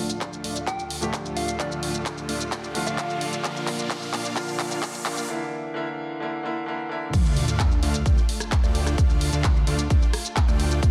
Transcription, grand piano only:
Already playing: D3 F3 A3 F4
1.01 D3 F3 A3 G4
1.59 D3 F3 A3 F4
2.74 D3 F3 A3 F4
3.43 D3 F3 A#3 F4
4.36 D3 F3 A#3 F4
5.28 D3 E3 A#3 E4
5.74 D3 E3 A#3 E4
6.20 D3 E3 A#3 E4
6.43 D3 E3 A#3 E4
6.66 D3 E3 A#3 E4
6.89 D3 E3 A#3 E4

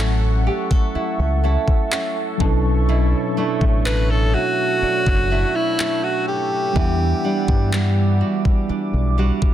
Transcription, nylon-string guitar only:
Already playing: F#3 E4 A4
0.00 C#4
0.47 G4
0.71 A4
0.95 E4
1.44 C#4 E4 A4
1.92 C#4
2.40 B2
2.89 B2 E4
3.37 A3 D4 E4
3.85 A3
4.34 E4
4.82 D4
5.31 A3 D4 E4
5.79 A3
6.76 E3
7.24 G3 D4
7.73 G3
8.21 F#4
8.69 D4
9.18 G3 D4 F#4

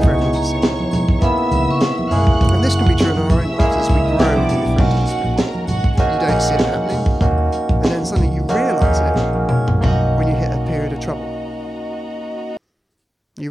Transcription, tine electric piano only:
Already playing: B3 D#4 E4 G#4
1.22 A#3 B3 C#4 E4
2.10 G#3 C#4 E4 G#4
2.17 A#3
3.58 G#3 C#4 E4 G#4
3.64 A#3
4.18 B3 D4 E4 G4
4.78 A#3 C#4 D#4 F#4
5.99 A#3 C#4 D#4 F#4
6.29 A#3 C#4 D#4 G#4
7.21 A#3 C#4 D#4 F#4
8.49 A#3 C#4 D#4 F#4
8.81 A#3 C#4 D#4 G#4
9.17 G#4
9.35 F#4 A#4
9.50 A#4 C#5
9.68 D#5
9.81 A#3 C#4
9.86 D#4 F#4

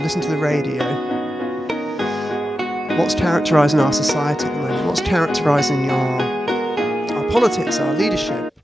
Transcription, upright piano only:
Already playing: B1 B2 B3 C#4 D#4 F4 F#4
0.19 B3 C#4 F#4
0.49 B3 C#4 F4
0.79 B3 C#4 D#4
1.09 B3 C#4 D#4
1.39 B3 C#4 F4
1.69 B3 C#4 D#4
1.99 G#1 G#2 G#3 B3 F#4
2.29 G#3 B3 F#4
2.59 G#3 B3 F#4
2.88 G#3 B3 F#4
3.19 G#3 B3 F#4
3.49 G#3 B3 F#4
3.78 G#3 B3 D#4
4.08 G#3 B3 F#4
4.39 G#1 G#2 G#3 B3 F#4
4.69 G#3 B3 F#4
4.99 G#3 B3 F#4
5.28 G#3 B3 F#4
5.58 G#3 B3 F#4
5.88 G#3 B3 G#4
6.18 G#3 B3 F#4
6.48 G#3 B3 F#4
6.77 A#1 A#2 A#3 D#4 F4
7.08 A#3 D#4 G#4
7.38 A#3 D#4 F4
7.68 A#3 D#4 F4
7.98 A#3 D#4 G#4
8.27 A#3 D#4 F4

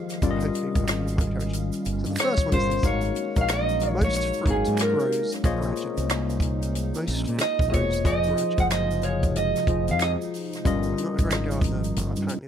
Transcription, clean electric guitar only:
2.21 C#5
2.54 C5
2.87 C#5
3.41 F5
3.53 D#5
4.05 C#5
4.16 C#5
4.51 G#4
4.82 A#4
7.41 D#5
7.70 D#5
7.74 C#5
8.07 D#5
8.60 F#5
8.72 D#5
9.04 C#5
9.37 D#5
9.91 F5
10.03 D#5

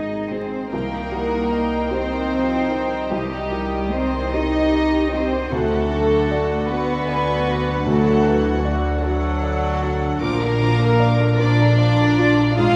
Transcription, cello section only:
Already playing: D#4
0.29 C4
0.72 A#3
1.92 C4
3.12 G3
3.93 C4
4.33 D#4
5.12 C4
5.51 A3
6.69 B3
7.85 A3
10.21 A#3
11.40 D4
12.58 F4

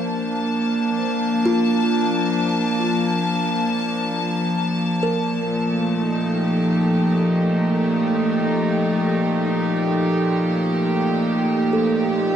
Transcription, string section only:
Already playing: F3 A#3 D4 A5
5.46 A#2
5.67 A3
6.00 D#4
6.34 G4

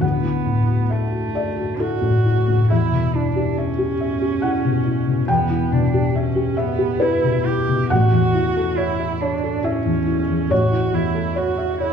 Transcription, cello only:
0.04 B3
0.91 A3
1.81 F#4
2.72 E4
3.15 D4
3.57 C#4
5.30 B3
5.72 D4
6.16 C#4
6.59 B3
7.02 E4
7.46 G4
7.90 F#4
8.77 E4
9.21 D4
9.64 C#4
10.51 F#4
10.94 E4
11.37 F#4
11.81 E4

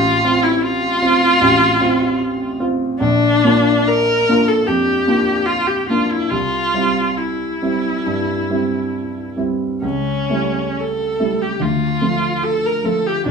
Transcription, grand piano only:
Already playing: A1
0.25 C4 F4
1.02 C4 F4
1.41 A1
1.81 C4 F4
2.60 C4 F4
3.00 A#1
3.45 A#3 D4 F4
4.29 A#3 D4 F4
4.67 F2
5.07 A#3 D4 F4
5.90 A#3 D4 F4
6.31 C2
6.74 G3 C4 E4
7.62 G3 C4 E4
8.06 G2
8.50 G3 C4 E4
9.37 G3 C4 E4
9.82 C#2
10.30 G3 A3 E4
11.19 G3 A3 E4
11.60 D2
12.02 F3 A3 F4
12.84 F3 A3 F4
13.25 B1

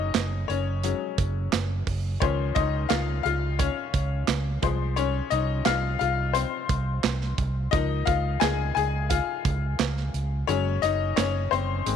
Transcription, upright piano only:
Already playing: F#3 G#3 C#4 D#4 C#5 D#5
0.48 C#4 C#5
0.84 F#3 G#3 C#4
2.20 D#3 F3 C#4 C5 C#5
2.55 D#4 D#5
2.89 F4 F5
3.23 F4 F5
3.59 C#4 C#5
4.62 F3 G#3 C5
4.96 C#4 C#5
5.30 D#4 D#5
5.65 F4 F5
5.99 F4 F5
6.33 C4 C5
7.71 F3 A#3 D#4 D#5
8.06 F4 F5
8.40 G#4 G#5
8.75 G#4 G#5
9.10 F4 F5
10.47 F#3 G#3 C#4 C#5
10.82 D#4 D#5
11.16 C#4 C#5
11.51 C4 C5
11.86 G#3 A#3 C4

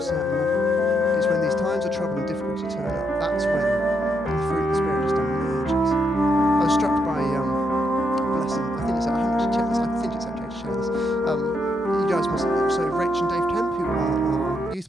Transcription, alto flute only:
0.05 C5
2.83 D5
4.26 G4
5.67 E4
6.15 D4
7.15 C4
8.80 A#3
10.66 A#4
11.54 A4
11.85 G4
12.13 F4
12.39 G4
12.92 F4
13.94 D#4
14.43 F4
14.55 G4
14.66 A4

